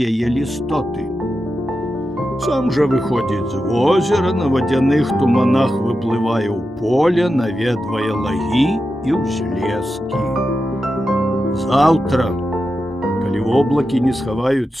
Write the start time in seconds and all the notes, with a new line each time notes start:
0.22 D2
0.35 F3
0.48 D4
0.60 F4
0.70 D4 G4 G5
0.86 F3
0.98 D4
1.10 F3
1.20 A2 A4 A5
1.33 F3
1.46 D4
1.58 F4
1.69 D4 A4 A5
1.83 F3
1.94 D4
2.07 F3
2.17 C2 C5 C6
2.31 G3
2.42 E4 D5 D6
2.57 C4
2.69 E4
2.80 G3
2.91 E4 E5 E6
3.05 G3
3.15 G2 C5 C6
3.29 G3
3.41 E4
3.53 C4
3.65 E4
3.77 G3
3.88 E4 G4 G5
4.01 G3
4.12 F2 A4 A5
4.26 A3
4.37 F4
4.50 C4
4.61 F4 A4 A5
4.74 A3
4.86 F4
4.99 A3
5.09 G2 G4 G5
5.23 A#3
5.34 G3 C5 C6
5.48 D4
5.59 A#3 A#4 A#5
5.73 G3
5.86 A#3
5.98 G3
6.10 A2 A4 A5
6.24 D4
6.38 F4
6.49 D4
6.63 F4
6.77 D4
6.88 F4
7.00 D4
7.14 A2
7.26 C#4
7.39 A3
7.51 E4
7.63 C#4
7.76 A3 A#5
7.88 C#4 C6
8.01 A3 D6
8.14 D2 C6
8.27 A3 A5
8.39 F4 A#5
8.52 D4 A5
8.64 F4 G4 G5
8.77 A3
8.91 F4
9.02 A3
9.14 A2 A4 A5
9.28 A3
9.40 F4
9.51 D4
9.62 F4 A4 A5
9.76 A3
9.88 F4
10.01 A3
10.12 C2 C5 C6
10.25 C4
10.36 G3 D5 D6
10.48 E4
10.61 C4
10.72 G3
10.83 C4 E5 E6
10.97 G3
11.07 G2 C5 C6
11.20 C4
11.33 G3
11.45 E4
11.58 C4
11.70 G3
11.81 C4 G4 G5
11.93 G3
12.05 F2
12.17 C4
12.30 F4
12.42 C4
12.52 F4 A4 A5
12.66 C4
12.78 F4
12.90 C4
13.02 G2 A#4 A#5
13.16 A#3
13.28 F4
13.41 D4
13.52 A2 A4 A5
13.67 A#3
13.78 G4
13.91 C#4
14.03 D2 G4 G5
14.17 A3
14.31 F3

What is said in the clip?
яе лістоты. Сам жа выходзіць з возера на вадзяных туманах выплывае ў поле, наведвае лагі і ўзлескі. Заўтра, калі воблакі не схаваюць